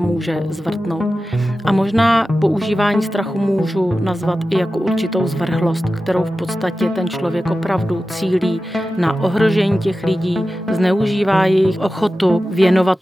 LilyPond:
\new Staff \with { instrumentName = "Synth arpeggio sound" } { \clef bass \time 4/4 \key a \lydian \tempo 4 = 93 gis,8 dis8 gis8 gis8 b,8 dis8 gis,8 dis8 | a8 a8 cis8 e8 a,8 e8 a8 a8 | cis8 e8 a,8 e8 a8 a8 cis8 e8 | a,8 e8 a8 a8 cis8 e8 a,8 e8 |
a8 a8 cis8 e8 a,8 e8 a8 a8 | }